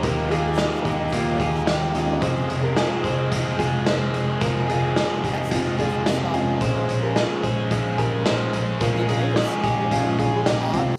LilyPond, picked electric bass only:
\new Staff \with { instrumentName = "Picked electric bass" } { \clef bass \time 4/4 \key bes \dorian \tempo 4 = 109 ees,8 ees,8. r16 ees,8 ees,8 ees,8 ees,8 ees,8 | f,,8 f,,8. r16 f,,8 f,,8 f,,8 f,,8 f,,8 | f,,8 f,,8. r16 f,,8 f,,8 f,,8 f,,8 f,,8 | bes,,8 bes,,8. r16 bes,,8 bes,,8 bes,,8 bes,,8 bes,,8 |
bes,,8 bes,,8. r16 bes,,8 bes,,8 bes,,8 bes,,8 c,8 | }